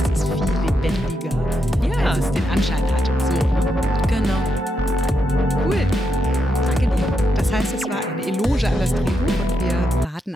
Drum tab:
CC |--------------------------------|--------------------------------|--------------------------------|--------------------------------|
HH |x---x---x---x---x---x-x-x---o-xx|x---x---x---x---x---x-x-x---o-xx|x---x---x---x---x---x-x-x---o-xx|x---x---x---x---x---x-x-x---o-xx|
SD |----------------o---------------|------------o---o---------------|----------------o---------------|------------o---o---------------|
BD |o-----------o-------------------|o-----------o-------------------|o-----------o-------------------|o-----------o-------------------|

CC |--------------------------------|x-------------------------------|
HH |x---x---x---o---x---x-x-x---o-xx|x---x---x---x---x---x-x-x---o-x-|
SD |----o-----------o---------------|------------o---o---------------|
BD |o-----o-----o-------------------|o-----------o-------------------|